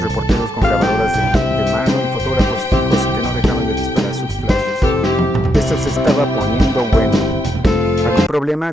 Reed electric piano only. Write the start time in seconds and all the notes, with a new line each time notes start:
0.62 C4 F4 G4 A4
1.34 C3 C4 E4 G4 C5
2.72 C4 E4 G4 C5
3.44 C3 C4 E4 G4 A4
4.82 C4 E4 G4 B4
4.89 C5
5.55 C3 C4 E4 G4 C5 E5
5.96 C4 E4 G4 C5 E5
6.93 C4 E4 G4 C5 E5
7.64 A3 C4 F4 A4 C5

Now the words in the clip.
reporteros con grabadoras de, mano y fotógrafos fijos que no dejaban de disparar sus flashes. Esto se estaba poniendo bueno. ¿Algún problema?